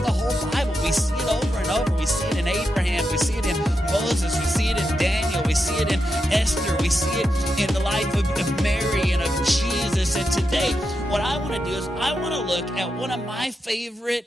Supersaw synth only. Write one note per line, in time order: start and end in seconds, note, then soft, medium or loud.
0.08 0.37 D#5 loud
0.64 0.93 D#5 medium
0.97 1.37 D#5 medium
1.42 1.72 D#5 medium
1.76 2.05 D#5 medium
2.09 2.29 C#5 medium
2.32 2.61 D#5 loud
2.99 3.38 B4 medium
3.44 3.63 G#4 medium
3.66 3.95 F5 loud
4.22 4.51 F5 medium
4.55 4.95 F5 loud
5.00 5.30 F5 medium
5.34 5.63 F5 medium
5.67 5.87 D#5 medium
5.90 6.19 F5 medium
6.57 6.96 C#5 loud
7.02 7.21 C#5 medium
7.24 7.54 C#5 loud
7.80 8.10 C#5 loud
8.14 8.53 C#5 loud
8.59 8.88 C#5 medium
8.92 9.22 C#5 loud
9.26 9.45 B4 medium
9.48 9.78 C#5 loud
10.15 10.55 F4 loud
10.60 10.80 F#4 medium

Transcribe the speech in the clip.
the whole Bible. We see it over and over. We see it in Abraham. We see it in Moses. We see it in Daniel. We see it in Esther. We see it in the life of, of Mary and of Jesus. And today, what I want to do is I want to look at one of my favorite,